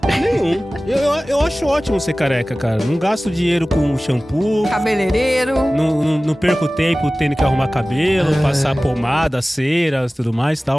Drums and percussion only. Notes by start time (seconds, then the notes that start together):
0.03 kick, floor tom, tambourine
0.48 tambourine
0.71 floor tom, tambourine
0.94 snare, tambourine
1.40 kick, floor tom, tambourine
1.64 floor tom, tambourine
1.87 kick, floor tom, tambourine
2.33 tambourine
2.56 floor tom
2.79 snare, tambourine
3.02 tambourine
3.25 floor tom, tambourine
3.47 tambourine
3.71 kick, floor tom, tambourine
4.17 tambourine
4.41 floor tom
4.64 snare, tambourine
5.10 kick, floor tom, tambourine
5.33 tambourine
5.56 kick, floor tom, tambourine
6.02 tambourine
6.48 snare, tambourine
6.72 tambourine
6.93 floor tom, tambourine
7.16 tambourine
7.39 kick, floor tom, tambourine
7.86 tambourine
8.08 floor tom, tambourine
8.32 snare, tambourine
8.77 floor tom, tambourine
9.01 tambourine
9.23 kick, floor tom, tambourine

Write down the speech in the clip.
Nenhum. Eu, eu, eu acho ótimo ser careca, cara. Não gasto dinheiro com shampoo. Cabeleireiro. Não, não, não perco tempo tendo que arrumar cabelo, Ai. passar pomada, ceras, tudo mais e tal.